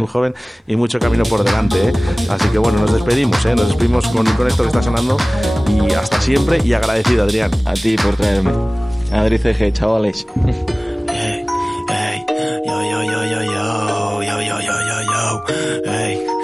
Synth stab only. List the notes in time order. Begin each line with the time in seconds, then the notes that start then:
1.01 A#3 C#4 F4 G#4
1.71 A#3 C#4 F4 G#4
2.64 A#3 C#4 F4 G#4
2.87 A#3 C#4 F4 A#4
3.57 A#3 C#4 F4 G#4
4.73 G#3 B3 D#4 F#4
5.43 G#3 B3 D#4 F#4
6.36 G#3 B3 D#4 F#4
8.46 A#3 C#4 F4 G#4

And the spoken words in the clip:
muy joven y mucho camino por delante. Así que bueno, nos despedimos. ¿eh? Nos despedimos con, con esto que está sonando y hasta siempre y agradecido, Adrián. A ti por traerme. Adri CG, chavales. Ey, yo, yo, yo, yo, yo, yo, yo, yo, yo, yo, ey,